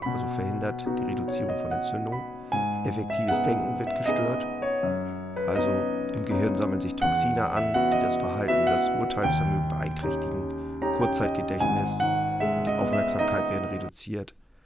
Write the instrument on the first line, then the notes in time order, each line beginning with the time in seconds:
grand piano
0.02 B2 B5
0.86 B3 D#4 F#4
1.28 C#5
1.49 D#5
1.71 F#5
2.12 B5
2.52 G#2 G#5
3.10 E5
3.28 B3 D#4 G#4 F#5
3.87 E5
4.06 B3 D#4 G#4 D#5
4.62 C#5
4.83 F#2
5.36 B4
5.55 B3 C#4 D#4 D#5
6.29 B3 C#4 D#4
7.02 E2 F#5
7.56 E5
7.74 B3 E4 F#4 F#5
7.92 D#5
8.48 B3 E4 F#4 E5
8.67 F#5
9.23 D#2 G5
10.02 C#4 D#4 G4
10.82 C#4 D#4 G4 A#5
11.02 G5
11.22 D#5
11.60 G#1 G#2 G#5
12.00 D#3 F#5
12.40 G#3 E5
12.67 D#5
12.81 B3
12.93 E5
13.19 D#4 D#5